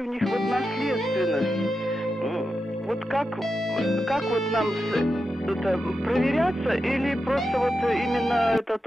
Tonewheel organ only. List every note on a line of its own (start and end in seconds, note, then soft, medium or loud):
0.22 4.93 A2 soft
0.22 4.93 E3 medium
0.22 4.93 A3 soft
0.22 4.93 C#4 soft
4.97 8.58 E2 medium
4.97 8.58 F#3 soft
4.97 8.58 G#3 medium
4.97 8.58 B3 soft
4.97 8.58 D4 medium